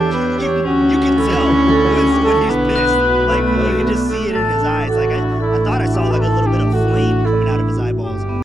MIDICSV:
0, 0, Header, 1, 7, 480
1, 0, Start_track
1, 0, Tempo, 527704
1, 589, Time_signature, 7, 3, 24, 8
1, 7663, End_track
2, 0, Start_track
2, 0, Title_t, "Glockenspiel"
2, 0, Program_c, 0, 9
2, 0, Note_on_c, 0, 88, 47
2, 0, Note_on_c, 0, 91, 54
2, 521, Note_off_c, 0, 88, 0
2, 661, Note_off_c, 0, 91, 0
2, 2507, Note_on_c, 0, 90, 83
2, 3398, Note_off_c, 0, 90, 0
2, 3959, Note_on_c, 0, 93, 58
2, 4843, Note_off_c, 0, 93, 0
2, 7663, End_track
3, 0, Start_track
3, 0, Title_t, "Flugelhorn"
3, 0, Program_c, 1, 56
3, 0, Note_on_c, 1, 69, 105
3, 92, Note_off_c, 1, 69, 0
3, 115, Note_on_c, 1, 71, 97
3, 335, Note_off_c, 1, 71, 0
3, 361, Note_on_c, 1, 73, 99
3, 597, Note_on_c, 1, 66, 98
3, 610, Note_off_c, 1, 73, 0
3, 1072, Note_on_c, 1, 64, 93
3, 1086, Note_off_c, 1, 66, 0
3, 1552, Note_off_c, 1, 64, 0
3, 1571, Note_on_c, 1, 64, 94
3, 1923, Note_on_c, 1, 67, 85
3, 1937, Note_off_c, 1, 64, 0
3, 2035, Note_off_c, 1, 67, 0
3, 2040, Note_on_c, 1, 69, 103
3, 2274, Note_on_c, 1, 71, 113
3, 2287, Note_off_c, 1, 69, 0
3, 3712, Note_off_c, 1, 71, 0
3, 3952, Note_on_c, 1, 69, 108
3, 4398, Note_off_c, 1, 69, 0
3, 4447, Note_on_c, 1, 66, 97
3, 4885, Note_off_c, 1, 66, 0
3, 4921, Note_on_c, 1, 64, 92
3, 5176, Note_on_c, 1, 66, 82
3, 5190, Note_off_c, 1, 64, 0
3, 5405, Note_on_c, 1, 67, 95
3, 5419, Note_off_c, 1, 66, 0
3, 5561, Note_on_c, 1, 71, 84
3, 5575, Note_off_c, 1, 67, 0
3, 5646, Note_on_c, 1, 69, 110
3, 5660, Note_off_c, 1, 71, 0
3, 5881, Note_on_c, 1, 67, 96
3, 5895, Note_off_c, 1, 69, 0
3, 6122, Note_on_c, 1, 66, 107
3, 6135, Note_off_c, 1, 67, 0
3, 6598, Note_on_c, 1, 64, 100
3, 6612, Note_off_c, 1, 66, 0
3, 7132, Note_off_c, 1, 64, 0
3, 7308, Note_on_c, 1, 67, 98
3, 7663, Note_off_c, 1, 67, 0
3, 7663, End_track
4, 0, Start_track
4, 0, Title_t, "Ambient pad"
4, 0, Program_c, 2, 92
4, 0, Note_on_c, 2, 52, 82
4, 0, Note_on_c, 2, 67, 88
4, 0, Note_on_c, 2, 73, 77
4, 556, Note_off_c, 2, 52, 0
4, 559, Note_off_c, 2, 67, 0
4, 595, Note_on_c, 2, 50, 86
4, 597, Note_on_c, 2, 64, 69
4, 597, Note_on_c, 2, 66, 89
4, 2238, Note_off_c, 2, 73, 0
4, 2257, Note_off_c, 2, 50, 0
4, 2258, Note_off_c, 2, 64, 0
4, 2258, Note_off_c, 2, 66, 0
4, 2271, Note_on_c, 2, 59, 75
4, 2274, Note_on_c, 2, 57, 88
4, 2274, Note_on_c, 2, 62, 94
4, 3934, Note_off_c, 2, 59, 0
4, 3935, Note_off_c, 2, 57, 0
4, 3935, Note_off_c, 2, 62, 0
4, 3950, Note_on_c, 2, 62, 72
4, 3954, Note_on_c, 2, 57, 77
4, 3957, Note_on_c, 2, 64, 80
4, 7272, Note_off_c, 2, 62, 0
4, 7274, Note_off_c, 2, 57, 0
4, 7276, Note_off_c, 2, 64, 0
4, 7310, Note_on_c, 2, 71, 99
4, 7313, Note_on_c, 2, 62, 77
4, 7316, Note_on_c, 2, 55, 85
4, 7663, Note_off_c, 2, 55, 0
4, 7663, Note_off_c, 2, 62, 0
4, 7663, Note_off_c, 2, 71, 0
4, 7663, End_track
5, 0, Start_track
5, 0, Title_t, "Vibraphone"
5, 0, Program_c, 3, 11
5, 111, Note_on_c, 3, 59, 79
5, 319, Note_off_c, 3, 59, 0
5, 347, Note_on_c, 3, 67, 85
5, 557, Note_off_c, 3, 67, 0
5, 593, Note_on_c, 3, 61, 96
5, 1009, Note_off_c, 3, 61, 0
5, 1069, Note_on_c, 3, 69, 80
5, 1278, Note_off_c, 3, 69, 0
5, 1304, Note_on_c, 3, 61, 82
5, 1515, Note_off_c, 3, 61, 0
5, 1547, Note_on_c, 3, 69, 92
5, 1757, Note_off_c, 3, 69, 0
5, 1785, Note_on_c, 3, 61, 75
5, 1996, Note_off_c, 3, 61, 0
5, 2031, Note_on_c, 3, 69, 87
5, 2240, Note_off_c, 3, 69, 0
5, 2265, Note_on_c, 3, 62, 96
5, 2685, Note_off_c, 3, 62, 0
5, 2746, Note_on_c, 3, 66, 78
5, 2957, Note_off_c, 3, 66, 0
5, 2993, Note_on_c, 3, 59, 79
5, 3201, Note_off_c, 3, 59, 0
5, 3232, Note_on_c, 3, 66, 93
5, 3440, Note_off_c, 3, 66, 0
5, 3471, Note_on_c, 3, 59, 81
5, 3680, Note_off_c, 3, 59, 0
5, 3717, Note_on_c, 3, 69, 78
5, 3923, Note_off_c, 3, 69, 0
5, 4190, Note_on_c, 3, 62, 69
5, 4399, Note_off_c, 3, 62, 0
5, 4433, Note_on_c, 3, 69, 82
5, 4641, Note_off_c, 3, 69, 0
5, 4677, Note_on_c, 3, 62, 75
5, 4883, Note_off_c, 3, 62, 0
5, 4913, Note_on_c, 3, 69, 78
5, 5120, Note_off_c, 3, 69, 0
5, 5149, Note_on_c, 3, 62, 79
5, 5358, Note_off_c, 3, 62, 0
5, 5394, Note_on_c, 3, 66, 77
5, 5601, Note_off_c, 3, 66, 0
5, 5868, Note_on_c, 3, 62, 66
5, 6077, Note_off_c, 3, 62, 0
5, 6111, Note_on_c, 3, 69, 75
5, 6318, Note_off_c, 3, 69, 0
5, 6336, Note_on_c, 3, 62, 73
5, 6550, Note_off_c, 3, 62, 0
5, 6591, Note_on_c, 3, 69, 87
5, 6798, Note_off_c, 3, 69, 0
5, 6826, Note_on_c, 3, 62, 79
5, 7035, Note_off_c, 3, 62, 0
5, 7063, Note_on_c, 3, 66, 76
5, 7273, Note_off_c, 3, 66, 0
5, 7541, Note_on_c, 3, 59, 71
5, 7663, Note_off_c, 3, 59, 0
5, 7663, End_track
6, 0, Start_track
6, 0, Title_t, "Viola"
6, 0, Program_c, 4, 41
6, 0, Note_on_c, 4, 62, 108
6, 556, Note_off_c, 4, 62, 0
6, 589, Note_on_c, 4, 61, 104
6, 2264, Note_on_c, 4, 59, 98
6, 2278, Note_off_c, 4, 61, 0
6, 2982, Note_off_c, 4, 59, 0
6, 2987, Note_on_c, 4, 57, 95
6, 3673, Note_off_c, 4, 57, 0
6, 3717, Note_on_c, 4, 57, 77
6, 3937, Note_off_c, 4, 57, 0
6, 7663, End_track
7, 0, Start_track
7, 0, Title_t, "Double bass"
7, 0, Program_c, 5, 43
7, 0, Note_on_c, 5, 40, 77
7, 594, Note_on_c, 5, 38, 88
7, 608, Note_off_c, 5, 40, 0
7, 2273, Note_on_c, 5, 35, 86
7, 2286, Note_off_c, 5, 38, 0
7, 3918, Note_off_c, 5, 35, 0
7, 3948, Note_on_c, 5, 33, 82
7, 7307, Note_on_c, 5, 31, 85
7, 7320, Note_off_c, 5, 33, 0
7, 7663, Note_off_c, 5, 31, 0
7, 7663, End_track
0, 0, End_of_file